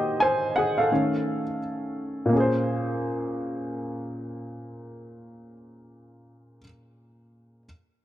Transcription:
Already playing: D#3 A#3 D#4 F#4 G4 C5 D#5
0.20 C5 G#5
0.56 G#4 F#5
0.78 A4 F5
0.91 D#3 A3 C#4
2.26 A#2 A#3
2.33 C#4 G#4
2.40 C5

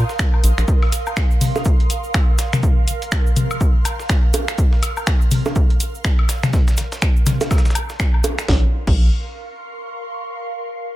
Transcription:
Already playing: A#4 F5 C6 D#6
0.09 snare, cabasa
0.19 finger snap, kick, snare, cabasa, shaker
0.34 low woodblock
0.44 A#1, closed hi-hat, cabasa, shaker
0.58 A#1, finger snap, closed hi-hat, cabasa
0.68 kick, cabasa, shaker
0.82 snare, high woodblock
0.92 snare, closed hi-hat, cabasa, shaker
1.06 cabasa, low woodblock
1.16 finger snap, kick, snare, cabasa, shaker
1.31 cabasa
1.41 closed hi-hat, open hi-hat, mid tom, cabasa
1.51 F6, cabasa
1.56 snare, high bongo
1.65 kick, cabasa, shaker
1.80 closed hi-hat
1.90 closed hi-hat, cabasa, shaker
2.04 cabasa
2.14 finger snap, kick, snare, cabasa, high woodblock, shaker
2.38 snare, closed hi-hat, cabasa, shaker
2.53 finger snap, snare, mid tom, cabasa, shaker
2.63 kick, cabasa, shaker
2.88 closed hi-hat, cabasa, shaker
3.02 closed hi-hat, cabasa
3.12 finger snap, kick, snare, cabasa, shaker
3.27 cabasa
3.36 closed hi-hat, mid tom, cabasa, shaker
3.51 cabasa, high woodblock
3.61 kick, cabasa, shaker
3.85 closed hi-hat, cabasa, low woodblock, shaker
4.00 snare, cabasa
4.09 finger snap, kick, snare, cabasa, shaker
4.33 closed hi-hat, high bongo, cabasa, shaker
4.48 finger snap, closed hi-hat, cabasa
4.58 kick, cabasa, shaker
4.73 snare
4.83 snare, closed hi-hat, cabasa, high woodblock, shaker
4.97 cabasa, low woodblock
5.07 finger snap, kick, snare, cabasa, shaker
5.21 cabasa
5.31 closed hi-hat, open hi-hat, mid tom, cabasa
5.45 snare, high bongo, cabasa
5.56 kick, cabasa, shaker
5.70 closed hi-hat
5.80 closed hi-hat, cabasa, shaker
5.95 cabasa
6.05 finger snap, kick, snare, cabasa, shaker
6.19 high woodblock
6.29 snare, closed hi-hat, cabasa, shaker
6.43 finger snap, snare, mid tom, cabasa, shaker
6.53 kick, snare, cabasa, shaker
6.68 snare, cabasa, shaker
6.77 snare, closed hi-hat, cabasa, shaker
6.92 snare, cabasa, shaker
7.02 finger snap, kick, snare, cabasa, shaker
7.16 cabasa
7.26 snare, closed hi-hat, mid tom, cabasa, shaker
7.40 snare, high bongo, cabasa, shaker
7.51 kick, snare, cabasa, high woodblock, shaker
7.58 snare, shaker
7.65 snare, shaker
7.70 snare, shaker
7.75 closed hi-hat, cabasa, low woodblock, shaker
7.89 snare, cabasa
8.00 finger snap, kick, snare, cabasa, shaker
8.14 low woodblock
8.24 closed hi-hat, high bongo, cabasa, shaker
8.39 finger snap, snare, cabasa, shaker
8.48 A#1 A#4, kick, snare
8.57 F5
8.65 C6
8.71 C#6
8.87 A#1, kick, crash

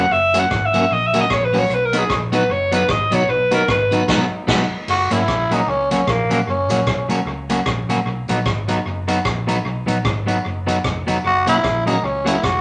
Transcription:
Already playing: F#5
0.11 F#1 E5
0.34 F#3 A#3 C#4 F#4 A#4, closed hi-hat, tambourine
0.39 F#5
0.51 G#1, kick, cross-stick
0.66 E5
0.73 F#3 A#3 C#4 F#4 A#4, closed hi-hat, tambourine
0.90 A#1 D#5
1.07 E5
1.13 F#3 A#3 C#4 F#4 A#4, closed hi-hat, tambourine
1.21 D#5
1.30 A#1 C#5, kick, cross-stick
1.45 B4
1.53 F#3 A#3 C#4 F#4 A#4, open hi-hat, tambourine
1.59 C#5
1.70 B1, hi-hat pedal
1.74 B4
1.85 A#4
1.93 F#3 B3 D#4 F#4 B4, closed hi-hat, tambourine
1.98 G#4
2.10 A#1, kick, cross-stick
2.32 F#3 B3 D#4 F#4 B4, closed hi-hat, tambourine
2.49 F#1 C#5
2.72 F#3 B3 D#4 F#4 B4, closed hi-hat, tambourine
2.89 G#1 D#5, kick, cross-stick
3.11 B1 F#3 B3 D#4 F#4 B4 C#5, closed hi-hat, tambourine
3.28 B1 B4
3.51 F#3 B3 D#4 F#4 A#4 B4, closed hi-hat, tambourine
3.68 G#1 B4, kick, cross-stick
3.91 F#3 B3 D#4 F#4 B4, closed hi-hat, tambourine
4.08 B1 F#3 B3 D#4 F#4 B4, kick, snare, crash
4.47 B1 F#3 B3 D#4 F#4 B4, kick, snare, crash
4.88 F#1 F#4, crash
5.11 G#1 F#3 A#3 C#4 E4 F#4, closed hi-hat, tambourine
5.28 A#1, kick, cross-stick
5.51 F#3 A#3 C#4 D#4 F#4, closed hi-hat, tambourine
5.67 C#2 C#4
5.91 F#3 A#3 C#4 F#4, closed hi-hat, tambourine
6.07 A#1 A#3, kick, cross-stick
6.30 F#3 A#3 C#4 F#4, closed hi-hat, tambourine
6.47 F#1 C#4
6.69 A#1 F#3 A#3 C#4 F#4, closed hi-hat, tambourine
6.87 B1, kick, cross-stick
7.09 F#3 A#3 C#4 F#4, closed hi-hat, tambourine
7.25 C#2
7.50 F#3 A#3 C#4 F#4, closed hi-hat, tambourine
7.66 A#1, kick, cross-stick
7.89 F#3 A#3 C#4 F#4, closed hi-hat, tambourine
8.06 B1
8.28 A#1 F#3 B3 D#4 F#4, closed hi-hat, tambourine
8.45 G#1, kick, cross-stick
8.68 F#3 B3 D#4 F#4, closed hi-hat, tambourine
8.85 F#1
9.08 F#3 B3 D#4 F#4, closed hi-hat, tambourine
9.25 A#1, kick, cross-stick
9.47 F#3 B3 D#4 F#4, closed hi-hat, tambourine
9.65 B1
9.86 A#1 F#3 B3 D#4 F#4, closed hi-hat, tambourine
10.04 G#1, kick, cross-stick
10.26 F#3 B3 D#4 F#4, closed hi-hat, tambourine
10.45 F#1
10.67 F#3 B3 D#4 F#4, closed hi-hat, tambourine
10.84 F1, kick, cross-stick
11.07 F#3 B3 D#4 F#4, closed hi-hat, tambourine
11.25 F#1 F#4
11.46 B1 F#3 A#3 C#4 E4 F#4 A#4, closed hi-hat, tambourine
11.63 A#1, kick, cross-stick
11.86 F#3 A#3 C#4 D#4 F#4 A#4, closed hi-hat, tambourine
12.03 C#2 C#4
12.25 F#3 A#3 C#4 E4 F#4 A#4, closed hi-hat, tambourine
12.43 F1 F#4, kick, cross-stick

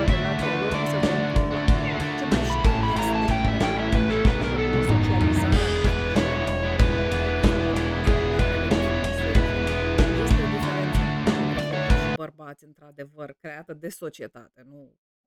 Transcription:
0.05 D2 D3 A3 D4 F#4, kick, ride
0.09 E5
0.23 A3 D4 F#4
0.39 D2 D3 A3 D4 F#4, ride
0.43 B4
0.71 D2 D3 A3 D4 F#4 D5, ride
1.03 D2 D3 A3 D4 F#4, snare, ride
1.19 A3 D4 F#4
1.35 D2, muted distorted electric guitar stroke, kick, ride
1.51 A3 D4 F#4
1.68 D2, kick, ride
1.99 D2 D3 A3 D4 F#4, ride
2.31 B1 D3 A3 D4 F#4, snare, ride
2.48 A3 D4 F#4 B5
2.64 A1 A2 E3 A3 C#4 E4 A5, kick, ride
2.81 A3 C#4 E4 B5
2.95 A1 A2 E3 A3 C#4 E4 A#5, ride
3.15 A5
3.28 A1 E3 A3 C#4 G5, kick, snare, ride
3.32 E4
3.45 E5, kick
3.60 A1 A2 E3 A3 C#4 E4 G5, snare, ride
3.77 A3 C#4 E4 E5
3.92 A1 B4, muted distorted electric guitar stroke, kick, ride
4.08 A3 C#4 E4 A4, snare
4.24 B1 B2 D#3 F#3 B3 D#4 B4, kick, snare
4.41 A#4, snare
4.56 D#3 F#3 B3 D#4 A4
4.73 high tom
4.86 F#1 B2 D#3 F#3 B3 D#4, mid tom
4.90 D#4
5.03 F#3 B3 D#4
5.19 F#2 D#3 F#3 B3 D#4, floor tom
5.35 F#3 B3 D#4, floor tom
5.51 E1 E3 G#3 B3 E4, kick, crash
5.56 G#4
5.83 E1 E3 G#3 B3 E4 B4, kick, ride
6.15 E1 E3 G#3 B3 E4 C#5, snare, ride
6.31 G#3 B3 E4
6.47 E1, muted distorted electric guitar stroke, ride
6.63 G#3 B3 E4
6.79 E1 B4, kick, ride
7.10 E1 E3 G#3 B3 E4, ride
7.42 E1 E3 G#3 B3 E4, kick, snare, ride
7.57 G#3 B3 E4
7.73 E1 E3 G#3, ride
7.77 B3 E4
7.91 G#3 B3 E4
8.06 E1 E3 G#3 B3 E4 G#4, kick, ride
8.39 E1 E3 G#3 B3 E4 B4, kick, ride
8.70 E1 E3 G#3 B3 E4 C#5, snare, ride
8.87 G#3 B3 E4
9.02 E1, muted distorted electric guitar stroke, ride
9.18 G#3 B3 E4
9.35 E1 B4, kick, ride
9.67 E3 G#3 B3 E4, ride
9.97 B1 E3 G#3 B3 E4, kick, snare, ride
10.13 G#3 B3 E4
10.29 D2 D3 A3 D4 F#4, kick, ride
10.46 A3 D4 F#4
10.61 D2 D3 A3 D4 F#4, ride
10.93 D2 D3 A3 D4 F#4, kick, ride
11.25 D2 D3 A3 D4 F#4, snare, ride
11.42 A3 D4 F#4
11.57 D2 D5, muted distorted electric guitar stroke, ride
11.73 A3 D4 F#4 C#5
11.89 D2 B4, kick, ride

